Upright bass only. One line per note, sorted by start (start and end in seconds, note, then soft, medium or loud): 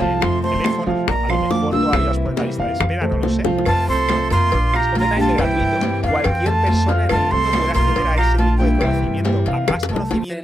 0.00 0.21 C2 medium
0.23 0.53 F2 medium
0.54 0.85 F3 medium
0.87 1.07 F3 medium
1.08 1.39 A#1 loud
1.40 1.70 F2 medium
1.71 1.92 B1 medium
1.93 2.24 C2 medium
2.25 2.56 C3 medium
2.58 2.79 E2 medium
2.80 3.10 F2 medium
3.12 3.43 C2 medium
3.45 3.65 C2 medium
3.66 3.86 F2 loud
3.87 4.28 C2 medium
4.31 4.51 F2 loud
4.53 5.34 A#1 loud
5.39 5.59 C2 loud
5.60 6.01 G2 medium
6.03 6.23 E2 loud
6.25 7.06 F2 loud
7.11 7.31 F2 loud
7.32 7.73 C2 medium
7.75 7.95 B1 loud
7.96 8.78 A#1 loud
8.81 9.02 C2 loud
9.04 9.44 G2 medium
9.47 9.67 C3 loud
9.68 9.89 F2 loud
9.90 10.09 C2 medium
10.11 10.24 D2 medium